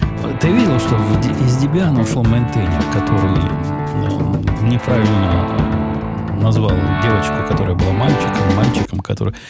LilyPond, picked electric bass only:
\new Staff \with { instrumentName = "Picked electric bass" } { \clef bass \time 4/4 \key a \minor \tempo 4 = 108 a,,8 r16 a,8. c,16 r16 d,8. a,,8. a,16 r16 | d,8 r16 d,8 r16 a,,8 d8. d8 r16 b,,16 r16 | a,,8 r16 a,8. c,16 r16 d,8. a,,8. a,,16 r16 | d,8 r16 d,8 r16 a,,8 g,,8. g,8 r16 d,16 r16 | }